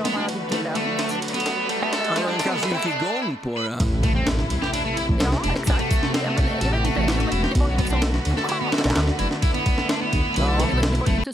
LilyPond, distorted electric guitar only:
\new Staff \with { instrumentName = "Distorted electric guitar" } { \time 4/4 \key a \dorian \tempo 4 = 128 b16 d'16 r8 a16 r16 a8. d'16 r16 b8. a16 b16 | a'8 a16 d'8 b16 b'16 e'16 d'8. e'16 r8 b'16 r16 | r8 a16 c'16 r8. g'16 d'16 a16 e'16 r8. d'16 r16 | d'16 a8. c'16 a8. a'16 g'16 a16 a8. e'16 g'16 |
r8 b16 d'16 r8. a'16 e'16 b16 fis'16 r8. e'16 r16 | e'16 b8. d'16 b8. b'16 a'16 a16 a'16 r8 a16 a16 | }